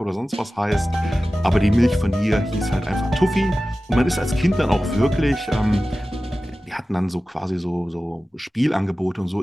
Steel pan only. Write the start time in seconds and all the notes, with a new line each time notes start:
0.74 G5
0.94 G5
1.33 D#5
1.54 E5
1.83 B4
2.13 D#5
2.32 E5
2.62 F#5
2.92 G5
3.12 A5
3.21 A5
3.27 A5
3.35 A5
3.42 A5
3.49 A5
3.57 A5
3.92 F#5
4.11 F#5
4.52 D#5
4.60 D#5
4.67 D#5
4.74 D#5
4.82 D#5
4.89 D#5
5.01 E5
5.32 F#5
5.40 F#5
5.48 F#5
5.55 F#5
5.62 F#5
5.69 F#5
5.77 F#5
5.85 F#5
5.92 F#5
6.00 F#5
6.08 F#5
6.15 F#5
6.23 F#5
6.31 F#5
6.38 F#5
6.53 F#5
6.59 F#5
6.68 F#5
6.75 F#5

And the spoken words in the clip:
oder sonst was heißt. Aber die Milch von hier hieß halt einfach Tuffy. Und man ist als Kind dann auch wirklich, ähm, die, die hatten dann so quasi so, so Spielangebote und so